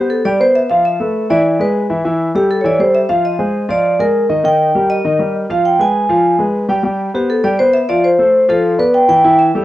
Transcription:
0.00 0.19 B3 medium
0.00 0.10 G4 medium
0.00 0.20 B4 medium
0.00 0.20 C5 medium
0.10 0.24 A4 medium
0.25 0.37 G3 medium
0.25 0.37 G4 medium
0.25 0.40 D5 medium
0.25 0.38 G5 medium
0.40 0.64 B3 medium
0.40 0.65 B4 medium
0.40 0.65 C5 medium
0.40 0.56 C5 medium
0.55 0.71 E5 loud
0.69 0.95 F3 medium
0.69 0.95 F4 medium
0.69 0.85 F5 medium
0.69 0.95 F5 medium
0.85 1.27 E5 medium
1.00 1.24 A3 medium
1.00 1.25 A4 medium
1.00 1.25 B4 medium
1.30 1.54 E3 medium
1.30 1.55 E4 medium
1.30 1.61 D5 medium
1.30 1.55 E5 medium
1.59 1.84 G#3 medium
1.59 1.84 G#4 medium
1.59 1.84 B4 medium
1.59 1.88 B4 medium
1.89 2.02 E3 medium
1.89 2.02 E4 medium
1.89 2.02 E5 medium
2.04 2.29 E3 medium
2.04 2.29 E4 medium
2.04 2.30 E5 medium
2.35 2.59 G3 medium
2.35 2.59 G4 medium
2.35 2.49 G4 medium
2.35 2.60 A4 medium
2.51 2.62 A4 medium
2.61 2.77 E3 medium
2.61 2.77 E4 medium
2.61 2.65 C#5 medium
2.61 2.77 E5 medium
2.66 2.79 D5 medium
2.79 3.04 G3 medium
2.79 3.04 G4 medium
2.79 3.05 A4 medium
2.79 2.94 C5 medium
2.95 3.02 E5 medium
3.09 3.34 F3 medium
3.09 3.34 F4 medium
3.09 3.16 F5 medium
3.09 3.34 F5 medium
3.25 3.71 D#5 medium
3.39 3.64 G#3 medium
3.39 3.64 G#4 medium
3.39 3.64 C5 medium
3.69 3.94 F3 medium
3.69 3.94 F4 medium
3.69 4.01 D5 medium
3.69 3.94 F5 medium
3.99 4.24 G#3 medium
3.99 4.24 G#4 medium
3.99 4.24 A#4 medium
3.99 4.28 A#4 medium
4.29 4.42 D#3 medium
4.29 4.42 D#4 medium
4.29 4.42 D#5 medium
4.44 4.69 D#3 medium
4.44 4.69 D#4 medium
4.44 4.69 D#5 medium
4.44 4.87 G5 medium
4.75 4.99 G3 medium
4.75 5.00 G4 medium
4.75 5.00 A#4 medium
4.90 5.32 D#5 medium
5.05 5.17 D#3 medium
5.05 5.17 D#4 medium
5.05 5.17 D#5 medium
5.19 5.44 G3 medium
5.19 5.44 G4 medium
5.19 5.44 A#4 medium
5.50 5.74 F3 medium
5.50 5.74 F4 medium
5.50 5.74 F5 medium
5.50 5.57 F5 medium
5.65 5.79 G5 medium
5.79 6.04 G#3 medium
5.79 6.04 G#4 medium
5.79 6.04 B4 medium
5.79 6.36 G#5 medium
6.09 6.34 F3 medium
6.09 6.34 F4 medium
6.09 6.34 F5 medium
6.39 6.63 G#3 medium
6.39 6.64 G#4 medium
6.39 6.64 B4 medium
6.68 6.81 G3 medium
6.68 6.81 G4 medium
6.68 6.82 G5 medium
6.83 7.08 G3 medium
6.83 7.08 G4 medium
6.83 7.09 G5 medium
7.14 7.39 B3 medium
7.14 7.21 G4 medium
7.14 7.39 B4 medium
7.14 7.39 C5 medium
7.30 7.45 A4 medium
7.44 7.56 G3 medium
7.44 7.56 G4 medium
7.44 7.59 D5 medium
7.44 7.56 G5 medium
7.59 7.84 B3 medium
7.59 7.84 B4 medium
7.59 7.73 C5 medium
7.59 7.84 C5 medium
7.73 7.88 E5 loud
7.89 8.13 F3 medium
7.89 8.14 F4 medium
7.89 8.03 D5 medium
7.89 8.14 F5 medium
8.04 8.50 C5 medium
8.18 8.43 A3 medium
8.18 8.43 A4 medium
8.18 8.44 C5 medium
8.48 8.73 F3 medium
8.48 8.74 F4 medium
8.48 8.80 A4 medium
8.48 8.74 F5 medium
8.78 9.03 B3 medium
8.78 9.03 B4 medium
8.78 9.07 B4 medium
8.78 9.03 D5 medium
8.94 9.01 G5 medium
9.08 9.21 E3 medium
9.08 9.21 E4 medium
9.08 9.21 E5 medium
9.08 9.40 G5 medium
9.24 9.49 E3 medium
9.24 9.49 E4 medium
9.24 9.49 E5 medium
9.39 9.64 E5 medium
9.55 9.64 G3 medium
9.55 9.64 G4 medium
9.55 9.64 A4 medium

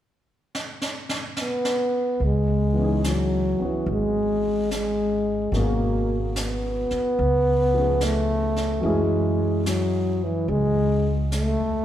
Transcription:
0.55 snare medium
0.82 snare medium
1.09 snare medium
1.37 2.26 B3 medium
1.37 snare medium
1.65 snare medium
2.20 3.56 C#2 medium
2.20 brush sweep soft
2.25 3.06 G#3 medium
2.73 5.50 E3 soft
2.73 3.57 B3 soft
2.78 3.59 C#4 soft
2.78 5.54 D#4 soft
2.84 5.55 G#4 soft
3.04 3.09 F3 soft
3.04 3.68 F#3 medium
3.04 snare soft
3.04 hi-hat pedal medium
3.59 5.53 B3 soft
3.59 5.53 C#4 soft
3.59 5.54 F#4 soft
3.59 muted upright bass stroke soft
3.66 3.90 E3 medium
3.86 5.48 G#1 medium
3.86 brush sweep soft
3.92 4.68 G#3 medium
4.71 5.52 G#3 medium
4.71 snare soft
4.71 hi-hat pedal soft
5.52 6.87 G#1 medium
5.52 7.19 B2 soft
5.52 7.17 F#3 soft
5.52 5.58 G#3 medium
5.52 7.19 C#4 soft
5.52 7.18 A#4 soft
5.52 brush sweep soft
5.52 snare soft
5.57 6.20 A#3 medium
5.57 7.20 G#4 medium
6.36 8.06 B3 medium
6.36 snare soft
6.36 hi-hat pedal medium
6.91 muted upright bass stroke soft
6.91 snare soft
7.18 8.79 C#2 medium
7.18 brush sweep soft
7.73 8.82 F3 soft
7.73 8.83 A3 soft
7.73 8.83 B3 soft
7.73 8.82 C#4 soft
7.78 8.84 G#4 soft
8.01 8.86 A3 medium
8.01 snare soft
8.01 hi-hat pedal soft
8.56 snare soft
8.80 10.45 F#2 medium
8.80 11.85 E3 soft
8.80 11.85 F#3 soft
8.80 9.70 G#3 medium
8.80 11.85 C#4 soft
8.80 11.85 E4 soft
8.80 brush sweep soft
8.86 11.85 G#4 medium
9.66 10.26 F#3 medium
9.66 snare soft
9.66 hi-hat pedal medium
10.24 10.51 E3 medium
10.48 11.55 C#2 medium
10.48 11.15 G#3 medium
10.48 brush sweep soft
11.32 11.85 A3 medium
11.32 snare soft
11.32 hi-hat pedal soft
11.59 11.85 E2 soft

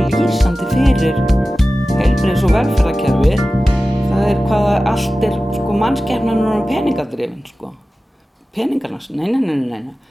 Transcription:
0.11 0.35 A2 medium
0.11 0.50 D#3 medium
0.11 0.50 G3 medium
0.11 0.50 A#3 medium
0.11 0.50 D4 medium
0.11 0.50 F4 loud
0.11 closed hi-hat soft
0.27 closed hi-hat soft
0.40 0.70 A#4 medium
0.40 kick medium
0.40 closed hi-hat medium
0.55 1.56 D#3 medium
0.55 1.56 G3 medium
0.55 1.56 A#3 medium
0.55 1.56 D4 medium
0.55 1.56 F4 medium
0.55 closed hi-hat soft
0.70 1.07 C2 medium
0.70 1.56 C5 medium
0.70 closed hi-hat medium
0.85 kick medium
0.85 closed hi-hat soft
0.98 closed hi-hat medium
1.17 1.27 C2 medium
1.28 1.42 C2 medium
1.28 kick medium
1.28 closed hi-hat medium
1.45 muted fretless electric bass stroke soft
1.45 closed hi-hat soft
1.59 1.83 C2 medium
1.59 2.45 D5 medium
1.59 kick medium
1.59 closed hi-hat medium
1.88 2.02 C2 medium
1.88 2.40 D#3 medium
1.88 2.40 G3 medium
1.88 2.39 A#3 medium
1.88 2.40 D4 medium
1.88 2.40 F4 medium
1.88 closed hi-hat medium
2.04 2.29 C2 medium
2.04 kick medium
2.04 closed hi-hat soft
2.18 closed hi-hat medium
2.35 2.46 C2 medium
2.48 2.72 A2 medium
2.48 3.24 D#3 medium
2.48 3.24 G3 medium
2.48 3.24 A#3 medium
2.48 3.24 D4 medium
2.48 3.24 G4 medium
2.48 kick medium
2.48 closed hi-hat soft
2.64 closed hi-hat soft
2.77 kick medium
2.77 closed hi-hat medium
2.94 closed hi-hat soft
3.07 3.44 C2 medium
3.07 closed hi-hat medium
3.24 kick medium
3.24 closed hi-hat soft
3.37 3.66 D#3 medium
3.37 3.66 G3 medium
3.37 3.66 A#3 medium
3.37 3.66 D4 medium
3.37 3.66 F4 medium
3.37 closed hi-hat medium
3.53 3.64 C2 medium
3.66 6.99 C2 medium
3.66 7.00 D#3 medium
3.66 6.99 G3 medium
3.66 7.00 A#3 medium
3.66 6.99 D4 medium
3.66 6.99 F4 medium
3.66 kick medium
3.66 crash medium

